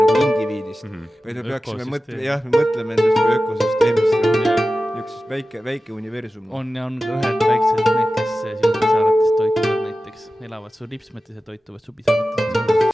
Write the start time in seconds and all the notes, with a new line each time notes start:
0.08 D5
0.15 C5
0.21 D5
2.53 A#4
2.98 A4
3.16 A#4
3.60 C5
3.81 A#4
3.97 A4
4.12 G4
4.23 F4
4.34 G4
4.45 F4
4.57 G4
7.01 F4
7.23 G4
7.40 A4
7.78 A4
7.86 A#4
8.17 C5
8.63 A#4
8.74 G4
8.82 A4
9.56 F4
9.63 G4
12.08 D5
12.38 C5
12.55 A#4
12.69 A4
12.81 G4